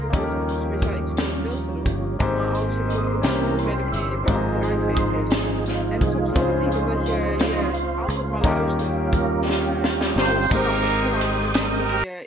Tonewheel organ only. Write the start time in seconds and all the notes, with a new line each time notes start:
Already playing: A#4
0.13 F3 G3 C#4
2.20 A#3 C4
2.88 D#5
3.07 C5
3.23 E3 A#3 C#4 A#4
3.59 C5
3.92 E5
4.11 C5
4.29 F3 G#3 D#4 A#4
4.62 G#4
4.95 D#5
4.99 C5
5.16 A#4
5.32 G#4
5.68 F4
6.02 G#4
6.18 F4
6.36 F3 D#4 C5
6.69 G#4
7.06 F4
7.23 G#4
7.37 F3 G#3 D#4 F4
7.73 F4
8.07 G#4
8.25 F4
8.41 G3 C#4 F4
9.12 A#4
9.45 G4
10.52 C4 G5 D#6